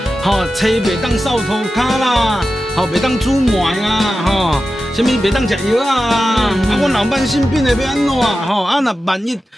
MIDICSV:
0, 0, Header, 1, 7, 480
1, 0, Start_track
1, 0, Tempo, 526316
1, 1252, Time_signature, 4, 2, 24, 8
1, 7734, End_track
2, 0, Start_track
2, 0, Title_t, "Analog synth pad"
2, 0, Program_c, 0, 89
2, 0, Note_on_c, 0, 71, 83
2, 0, Note_on_c, 0, 76, 78
2, 0, Note_on_c, 0, 80, 77
2, 0, Note_on_c, 0, 88, 94
2, 993, Note_off_c, 0, 88, 0
2, 994, Note_off_c, 0, 71, 0
2, 995, Note_off_c, 0, 76, 0
2, 995, Note_off_c, 0, 80, 0
2, 1005, Note_on_c, 0, 69, 80
2, 1005, Note_on_c, 0, 85, 87
2, 1006, Note_on_c, 0, 73, 73
2, 1006, Note_on_c, 0, 78, 73
2, 3147, Note_off_c, 0, 69, 0
2, 3147, Note_off_c, 0, 73, 0
2, 3147, Note_off_c, 0, 78, 0
2, 3147, Note_off_c, 0, 85, 0
2, 3168, Note_on_c, 0, 68, 83
2, 3168, Note_on_c, 0, 73, 81
2, 3170, Note_on_c, 0, 75, 81
2, 3170, Note_on_c, 0, 85, 93
2, 4833, Note_off_c, 0, 73, 0
2, 4834, Note_off_c, 0, 75, 0
2, 4834, Note_off_c, 0, 85, 0
2, 4849, Note_on_c, 0, 73, 71
2, 4850, Note_on_c, 0, 78, 72
2, 4851, Note_on_c, 0, 82, 85
2, 6989, Note_off_c, 0, 73, 0
2, 6989, Note_off_c, 0, 78, 0
2, 6990, Note_off_c, 0, 82, 0
2, 7010, Note_on_c, 0, 83, 91
2, 7011, Note_on_c, 0, 71, 78
2, 7011, Note_on_c, 0, 76, 78
2, 7734, Note_off_c, 0, 68, 0
2, 7734, Note_off_c, 0, 71, 0
2, 7734, Note_off_c, 0, 76, 0
2, 7734, Note_off_c, 0, 83, 0
2, 7734, End_track
3, 0, Start_track
3, 0, Title_t, "Alto saxophone"
3, 0, Program_c, 1, 65
3, 52, Note_on_c, 1, 73, 114
3, 284, Note_off_c, 1, 73, 0
3, 289, Note_on_c, 1, 71, 116
3, 769, Note_on_c, 1, 69, 106
3, 783, Note_off_c, 1, 71, 0
3, 1130, Note_off_c, 1, 69, 0
3, 1244, Note_on_c, 1, 66, 106
3, 1488, Note_on_c, 1, 68, 101
3, 1501, Note_off_c, 1, 66, 0
3, 1723, Note_on_c, 1, 71, 107
3, 1737, Note_off_c, 1, 68, 0
3, 1959, Note_off_c, 1, 71, 0
3, 1964, Note_on_c, 1, 73, 108
3, 2074, Note_off_c, 1, 73, 0
3, 2205, Note_on_c, 1, 69, 113
3, 2654, Note_off_c, 1, 69, 0
3, 2685, Note_on_c, 1, 69, 100
3, 3023, Note_off_c, 1, 69, 0
3, 3165, Note_on_c, 1, 68, 108
3, 3404, Note_on_c, 1, 66, 93
3, 3418, Note_off_c, 1, 68, 0
3, 3639, Note_off_c, 1, 66, 0
3, 3644, Note_on_c, 1, 66, 90
3, 3871, Note_off_c, 1, 66, 0
3, 3881, Note_on_c, 1, 64, 87
3, 3991, Note_off_c, 1, 64, 0
3, 4129, Note_on_c, 1, 68, 100
3, 4605, Note_on_c, 1, 70, 95
3, 4619, Note_off_c, 1, 68, 0
3, 4968, Note_off_c, 1, 70, 0
3, 5090, Note_on_c, 1, 66, 88
3, 5314, Note_off_c, 1, 66, 0
3, 5572, Note_on_c, 1, 70, 103
3, 5810, Note_on_c, 1, 66, 113
3, 5823, Note_off_c, 1, 70, 0
3, 6771, Note_off_c, 1, 66, 0
3, 7019, Note_on_c, 1, 66, 87
3, 7239, Note_off_c, 1, 66, 0
3, 7257, Note_on_c, 1, 68, 87
3, 7364, Note_off_c, 1, 68, 0
3, 7493, Note_on_c, 1, 71, 90
3, 7601, Note_off_c, 1, 71, 0
3, 7734, End_track
4, 0, Start_track
4, 0, Title_t, "FM electric piano"
4, 0, Program_c, 2, 5
4, 0, Control_c, 2, 64, 127
4, 0, Note_on_c, 2, 52, 66
4, 0, Note_on_c, 2, 59, 68
4, 0, Note_on_c, 2, 64, 58
4, 0, Note_on_c, 2, 68, 74
4, 973, Note_off_c, 2, 59, 0
4, 978, Note_off_c, 2, 64, 0
4, 983, Note_off_c, 2, 68, 0
4, 994, Note_on_c, 2, 61, 70
4, 1008, Note_on_c, 2, 66, 58
4, 1016, Note_on_c, 2, 69, 74
4, 1022, Control_c, 2, 64, 0
4, 1028, Note_off_c, 2, 52, 0
4, 1201, Control_c, 2, 64, 127
4, 2886, Note_off_c, 2, 61, 0
4, 2893, Note_off_c, 2, 66, 0
4, 2897, Note_off_c, 2, 69, 0
4, 3157, Note_on_c, 2, 56, 70
4, 3166, Note_on_c, 2, 61, 65
4, 3169, Note_on_c, 2, 63, 61
4, 3170, Note_on_c, 2, 52, 65
4, 3175, Note_on_c, 2, 64, 61
4, 3180, Note_on_c, 2, 73, 78
4, 3185, Control_c, 2, 64, 0
4, 3365, Control_c, 2, 64, 127
4, 3854, Note_off_c, 2, 52, 0
4, 4811, Note_off_c, 2, 56, 0
4, 4815, Note_off_c, 2, 61, 0
4, 4817, Note_off_c, 2, 63, 0
4, 4820, Note_off_c, 2, 64, 0
4, 4822, Note_off_c, 2, 73, 0
4, 4843, Note_on_c, 2, 58, 69
4, 4849, Note_on_c, 2, 61, 63
4, 4854, Note_on_c, 2, 66, 60
4, 4862, Note_on_c, 2, 68, 63
4, 4863, Control_c, 2, 64, 0
4, 4864, Note_on_c, 2, 73, 75
4, 5008, Control_c, 2, 64, 127
4, 6731, Note_off_c, 2, 58, 0
4, 6734, Note_off_c, 2, 61, 0
4, 6736, Note_off_c, 2, 66, 0
4, 6740, Note_off_c, 2, 68, 0
4, 6741, Note_off_c, 2, 73, 0
4, 7003, Note_on_c, 2, 59, 65
4, 7012, Note_on_c, 2, 52, 64
4, 7014, Note_on_c, 2, 64, 64
4, 7022, Control_c, 2, 64, 0
4, 7024, Note_on_c, 2, 68, 74
4, 7189, Control_c, 2, 64, 127
4, 7695, Note_off_c, 2, 52, 0
4, 7734, Note_off_c, 2, 59, 0
4, 7734, Note_off_c, 2, 64, 0
4, 7734, Note_off_c, 2, 68, 0
4, 7734, End_track
5, 0, Start_track
5, 0, Title_t, "Overdriven electric guitar"
5, 0, Program_c, 3, 29
5, 0, Note_on_c, 3, 52, 80
5, 0, Note_on_c, 3, 59, 82
5, 0, Note_on_c, 3, 64, 86
5, 271, Note_off_c, 3, 52, 0
5, 282, Note_on_c, 3, 52, 66
5, 285, Note_off_c, 3, 59, 0
5, 296, Note_on_c, 3, 59, 68
5, 298, Note_off_c, 3, 64, 0
5, 309, Note_on_c, 3, 64, 64
5, 754, Note_off_c, 3, 52, 0
5, 765, Note_on_c, 3, 52, 59
5, 772, Note_off_c, 3, 59, 0
5, 780, Note_off_c, 3, 64, 0
5, 783, Note_on_c, 3, 59, 59
5, 792, Note_on_c, 3, 64, 67
5, 994, Note_off_c, 3, 64, 0
5, 997, Note_on_c, 3, 66, 73
5, 1009, Note_off_c, 3, 52, 0
5, 1016, Note_off_c, 3, 59, 0
5, 1019, Note_on_c, 3, 61, 66
5, 1039, Note_on_c, 3, 54, 60
5, 2186, Note_off_c, 3, 54, 0
5, 2197, Note_on_c, 3, 54, 64
5, 2205, Note_off_c, 3, 66, 0
5, 2209, Note_off_c, 3, 61, 0
5, 2213, Note_on_c, 3, 61, 65
5, 2224, Note_on_c, 3, 66, 67
5, 2672, Note_off_c, 3, 54, 0
5, 2683, Note_on_c, 3, 54, 67
5, 2693, Note_off_c, 3, 61, 0
5, 2697, Note_on_c, 3, 61, 71
5, 2698, Note_off_c, 3, 66, 0
5, 2710, Note_on_c, 3, 66, 62
5, 3157, Note_on_c, 3, 49, 82
5, 3167, Note_off_c, 3, 54, 0
5, 3178, Note_on_c, 3, 56, 88
5, 3181, Note_off_c, 3, 66, 0
5, 3193, Note_off_c, 3, 61, 0
5, 3196, Note_on_c, 3, 61, 93
5, 4108, Note_off_c, 3, 49, 0
5, 4119, Note_on_c, 3, 49, 63
5, 4130, Note_off_c, 3, 56, 0
5, 4133, Note_on_c, 3, 56, 69
5, 4142, Note_off_c, 3, 61, 0
5, 4146, Note_on_c, 3, 61, 72
5, 4585, Note_off_c, 3, 49, 0
5, 4596, Note_on_c, 3, 49, 62
5, 4611, Note_off_c, 3, 56, 0
5, 4614, Note_on_c, 3, 56, 66
5, 4619, Note_off_c, 3, 61, 0
5, 4623, Note_on_c, 3, 61, 66
5, 4835, Note_on_c, 3, 66, 74
5, 4844, Note_off_c, 3, 49, 0
5, 4847, Note_off_c, 3, 61, 0
5, 4853, Note_off_c, 3, 56, 0
5, 4858, Note_on_c, 3, 61, 58
5, 4876, Note_on_c, 3, 54, 57
5, 6028, Note_off_c, 3, 54, 0
5, 6039, Note_on_c, 3, 54, 66
5, 6043, Note_off_c, 3, 66, 0
5, 6044, Note_off_c, 3, 61, 0
5, 6055, Note_on_c, 3, 61, 65
5, 6069, Note_on_c, 3, 66, 77
5, 6509, Note_off_c, 3, 54, 0
5, 6520, Note_on_c, 3, 54, 62
5, 6524, Note_off_c, 3, 61, 0
5, 6535, Note_on_c, 3, 61, 74
5, 6538, Note_off_c, 3, 66, 0
5, 6549, Note_on_c, 3, 66, 80
5, 6996, Note_off_c, 3, 54, 0
5, 7000, Note_on_c, 3, 52, 79
5, 7013, Note_off_c, 3, 61, 0
5, 7020, Note_off_c, 3, 66, 0
5, 7023, Note_on_c, 3, 59, 79
5, 7041, Note_on_c, 3, 64, 85
5, 7734, Note_off_c, 3, 52, 0
5, 7734, Note_off_c, 3, 59, 0
5, 7734, Note_off_c, 3, 64, 0
5, 7734, End_track
6, 0, Start_track
6, 0, Title_t, "Fretless electric bass"
6, 0, Program_c, 4, 35
6, 55, Note_on_c, 4, 28, 90
6, 227, Note_off_c, 4, 28, 0
6, 291, Note_on_c, 4, 28, 109
6, 464, Note_off_c, 4, 28, 0
6, 533, Note_on_c, 4, 28, 99
6, 705, Note_off_c, 4, 28, 0
6, 771, Note_on_c, 4, 28, 102
6, 1012, Note_off_c, 4, 28, 0
6, 1012, Note_on_c, 4, 30, 107
6, 1358, Note_off_c, 4, 30, 0
6, 1610, Note_on_c, 4, 30, 97
6, 1783, Note_off_c, 4, 30, 0
6, 1972, Note_on_c, 4, 30, 99
6, 2145, Note_off_c, 4, 30, 0
6, 2210, Note_on_c, 4, 30, 108
6, 2383, Note_off_c, 4, 30, 0
6, 2453, Note_on_c, 4, 30, 99
6, 2625, Note_off_c, 4, 30, 0
6, 2691, Note_on_c, 4, 30, 99
6, 2864, Note_off_c, 4, 30, 0
6, 2928, Note_on_c, 4, 30, 99
6, 3102, Note_off_c, 4, 30, 0
6, 3169, Note_on_c, 4, 28, 107
6, 3343, Note_off_c, 4, 28, 0
6, 3527, Note_on_c, 4, 28, 96
6, 3702, Note_off_c, 4, 28, 0
6, 3892, Note_on_c, 4, 28, 95
6, 4065, Note_off_c, 4, 28, 0
6, 4128, Note_on_c, 4, 28, 105
6, 4302, Note_off_c, 4, 28, 0
6, 4368, Note_on_c, 4, 28, 113
6, 4542, Note_off_c, 4, 28, 0
6, 4611, Note_on_c, 4, 28, 96
6, 4784, Note_off_c, 4, 28, 0
6, 4850, Note_on_c, 4, 30, 91
6, 5196, Note_off_c, 4, 30, 0
6, 5451, Note_on_c, 4, 30, 102
6, 5624, Note_off_c, 4, 30, 0
6, 5814, Note_on_c, 4, 30, 97
6, 5986, Note_off_c, 4, 30, 0
6, 6052, Note_on_c, 4, 30, 113
6, 6225, Note_off_c, 4, 30, 0
6, 6292, Note_on_c, 4, 30, 97
6, 6465, Note_off_c, 4, 30, 0
6, 6530, Note_on_c, 4, 30, 103
6, 6704, Note_off_c, 4, 30, 0
6, 6770, Note_on_c, 4, 30, 102
6, 6944, Note_off_c, 4, 30, 0
6, 7012, Note_on_c, 4, 28, 105
6, 7184, Note_off_c, 4, 28, 0
6, 7368, Note_on_c, 4, 28, 98
6, 7542, Note_off_c, 4, 28, 0
6, 7734, End_track
7, 0, Start_track
7, 0, Title_t, "Drums"
7, 52, Note_on_c, 9, 42, 87
7, 55, Note_on_c, 9, 36, 100
7, 143, Note_off_c, 9, 42, 0
7, 146, Note_off_c, 9, 36, 0
7, 175, Note_on_c, 9, 42, 64
7, 266, Note_off_c, 9, 42, 0
7, 291, Note_on_c, 9, 36, 91
7, 292, Note_on_c, 9, 42, 96
7, 382, Note_off_c, 9, 36, 0
7, 383, Note_off_c, 9, 42, 0
7, 415, Note_on_c, 9, 42, 51
7, 506, Note_off_c, 9, 42, 0
7, 536, Note_on_c, 9, 42, 83
7, 627, Note_off_c, 9, 42, 0
7, 657, Note_on_c, 9, 42, 55
7, 748, Note_off_c, 9, 42, 0
7, 766, Note_on_c, 9, 39, 93
7, 772, Note_on_c, 9, 54, 74
7, 773, Note_on_c, 9, 38, 107
7, 858, Note_off_c, 9, 39, 0
7, 863, Note_off_c, 9, 54, 0
7, 864, Note_off_c, 9, 38, 0
7, 895, Note_on_c, 9, 42, 51
7, 986, Note_off_c, 9, 42, 0
7, 1009, Note_on_c, 9, 42, 77
7, 1012, Note_on_c, 9, 36, 115
7, 1100, Note_off_c, 9, 42, 0
7, 1103, Note_off_c, 9, 36, 0
7, 1133, Note_on_c, 9, 42, 62
7, 1224, Note_off_c, 9, 42, 0
7, 1254, Note_on_c, 9, 42, 108
7, 1345, Note_off_c, 9, 42, 0
7, 1376, Note_on_c, 9, 42, 51
7, 1467, Note_off_c, 9, 42, 0
7, 1493, Note_on_c, 9, 42, 80
7, 1584, Note_off_c, 9, 42, 0
7, 1612, Note_on_c, 9, 42, 51
7, 1704, Note_off_c, 9, 42, 0
7, 1729, Note_on_c, 9, 39, 89
7, 1732, Note_on_c, 9, 38, 115
7, 1732, Note_on_c, 9, 54, 68
7, 1820, Note_off_c, 9, 39, 0
7, 1823, Note_off_c, 9, 38, 0
7, 1823, Note_off_c, 9, 54, 0
7, 1855, Note_on_c, 9, 42, 46
7, 1946, Note_off_c, 9, 42, 0
7, 1968, Note_on_c, 9, 42, 88
7, 1972, Note_on_c, 9, 36, 102
7, 2060, Note_off_c, 9, 42, 0
7, 2063, Note_off_c, 9, 36, 0
7, 2093, Note_on_c, 9, 42, 63
7, 2184, Note_off_c, 9, 42, 0
7, 2209, Note_on_c, 9, 36, 89
7, 2210, Note_on_c, 9, 42, 93
7, 2300, Note_off_c, 9, 36, 0
7, 2301, Note_off_c, 9, 42, 0
7, 2335, Note_on_c, 9, 42, 53
7, 2427, Note_off_c, 9, 42, 0
7, 2454, Note_on_c, 9, 42, 85
7, 2545, Note_off_c, 9, 42, 0
7, 2576, Note_on_c, 9, 42, 57
7, 2667, Note_off_c, 9, 42, 0
7, 2684, Note_on_c, 9, 39, 88
7, 2696, Note_on_c, 9, 38, 120
7, 2696, Note_on_c, 9, 54, 74
7, 2775, Note_off_c, 9, 39, 0
7, 2787, Note_off_c, 9, 54, 0
7, 2788, Note_off_c, 9, 38, 0
7, 2818, Note_on_c, 9, 42, 54
7, 2910, Note_off_c, 9, 42, 0
7, 2929, Note_on_c, 9, 36, 97
7, 2933, Note_on_c, 9, 42, 79
7, 3020, Note_off_c, 9, 36, 0
7, 3024, Note_off_c, 9, 42, 0
7, 3055, Note_on_c, 9, 42, 59
7, 3146, Note_off_c, 9, 42, 0
7, 3169, Note_on_c, 9, 36, 106
7, 3171, Note_on_c, 9, 42, 107
7, 3260, Note_off_c, 9, 36, 0
7, 3262, Note_off_c, 9, 42, 0
7, 3293, Note_on_c, 9, 42, 50
7, 3384, Note_off_c, 9, 42, 0
7, 3408, Note_on_c, 9, 42, 78
7, 3500, Note_off_c, 9, 42, 0
7, 3528, Note_on_c, 9, 42, 48
7, 3620, Note_off_c, 9, 42, 0
7, 3649, Note_on_c, 9, 38, 122
7, 3649, Note_on_c, 9, 39, 96
7, 3649, Note_on_c, 9, 54, 66
7, 3740, Note_off_c, 9, 38, 0
7, 3740, Note_off_c, 9, 39, 0
7, 3740, Note_off_c, 9, 54, 0
7, 3774, Note_on_c, 9, 42, 47
7, 3865, Note_off_c, 9, 42, 0
7, 3890, Note_on_c, 9, 42, 86
7, 3892, Note_on_c, 9, 36, 98
7, 3981, Note_off_c, 9, 42, 0
7, 3983, Note_off_c, 9, 36, 0
7, 4013, Note_on_c, 9, 42, 66
7, 4104, Note_off_c, 9, 42, 0
7, 4128, Note_on_c, 9, 36, 96
7, 4129, Note_on_c, 9, 42, 89
7, 4219, Note_off_c, 9, 36, 0
7, 4220, Note_off_c, 9, 42, 0
7, 4252, Note_on_c, 9, 42, 52
7, 4343, Note_off_c, 9, 42, 0
7, 4369, Note_on_c, 9, 42, 89
7, 4460, Note_off_c, 9, 42, 0
7, 4492, Note_on_c, 9, 42, 54
7, 4583, Note_off_c, 9, 42, 0
7, 4603, Note_on_c, 9, 39, 86
7, 4611, Note_on_c, 9, 38, 112
7, 4611, Note_on_c, 9, 54, 72
7, 4694, Note_off_c, 9, 39, 0
7, 4702, Note_off_c, 9, 54, 0
7, 4703, Note_off_c, 9, 38, 0
7, 4731, Note_on_c, 9, 42, 54
7, 4822, Note_off_c, 9, 42, 0
7, 4847, Note_on_c, 9, 42, 77
7, 4850, Note_on_c, 9, 36, 106
7, 4939, Note_off_c, 9, 42, 0
7, 4941, Note_off_c, 9, 36, 0
7, 4971, Note_on_c, 9, 42, 58
7, 5063, Note_off_c, 9, 42, 0
7, 5090, Note_on_c, 9, 42, 109
7, 5181, Note_off_c, 9, 42, 0
7, 5211, Note_on_c, 9, 42, 50
7, 5303, Note_off_c, 9, 42, 0
7, 5329, Note_on_c, 9, 42, 82
7, 5420, Note_off_c, 9, 42, 0
7, 5451, Note_on_c, 9, 42, 49
7, 5542, Note_off_c, 9, 42, 0
7, 5568, Note_on_c, 9, 39, 92
7, 5571, Note_on_c, 9, 38, 120
7, 5571, Note_on_c, 9, 54, 68
7, 5659, Note_off_c, 9, 39, 0
7, 5662, Note_off_c, 9, 38, 0
7, 5663, Note_off_c, 9, 54, 0
7, 5694, Note_on_c, 9, 42, 45
7, 5785, Note_off_c, 9, 42, 0
7, 5809, Note_on_c, 9, 42, 86
7, 5813, Note_on_c, 9, 36, 105
7, 5900, Note_off_c, 9, 42, 0
7, 5904, Note_off_c, 9, 36, 0
7, 5934, Note_on_c, 9, 42, 59
7, 6025, Note_off_c, 9, 42, 0
7, 6051, Note_on_c, 9, 36, 97
7, 6055, Note_on_c, 9, 42, 89
7, 6142, Note_off_c, 9, 36, 0
7, 6146, Note_off_c, 9, 42, 0
7, 6175, Note_on_c, 9, 42, 50
7, 6266, Note_off_c, 9, 42, 0
7, 6293, Note_on_c, 9, 42, 91
7, 6384, Note_off_c, 9, 42, 0
7, 6414, Note_on_c, 9, 42, 57
7, 6505, Note_off_c, 9, 42, 0
7, 6529, Note_on_c, 9, 39, 87
7, 6532, Note_on_c, 9, 38, 63
7, 6620, Note_off_c, 9, 39, 0
7, 6624, Note_off_c, 9, 38, 0
7, 6652, Note_on_c, 9, 48, 72
7, 6743, Note_off_c, 9, 48, 0
7, 6775, Note_on_c, 9, 45, 101
7, 6866, Note_off_c, 9, 45, 0
7, 6893, Note_on_c, 9, 43, 104
7, 6985, Note_off_c, 9, 43, 0
7, 7012, Note_on_c, 9, 36, 108
7, 7012, Note_on_c, 9, 42, 108
7, 7103, Note_off_c, 9, 36, 0
7, 7104, Note_off_c, 9, 42, 0
7, 7138, Note_on_c, 9, 42, 49
7, 7229, Note_off_c, 9, 42, 0
7, 7252, Note_on_c, 9, 42, 77
7, 7344, Note_off_c, 9, 42, 0
7, 7373, Note_on_c, 9, 42, 51
7, 7464, Note_off_c, 9, 42, 0
7, 7493, Note_on_c, 9, 39, 98
7, 7494, Note_on_c, 9, 38, 126
7, 7494, Note_on_c, 9, 54, 65
7, 7584, Note_off_c, 9, 39, 0
7, 7585, Note_off_c, 9, 38, 0
7, 7585, Note_off_c, 9, 54, 0
7, 7612, Note_on_c, 9, 42, 43
7, 7703, Note_off_c, 9, 42, 0
7, 7734, End_track
0, 0, End_of_file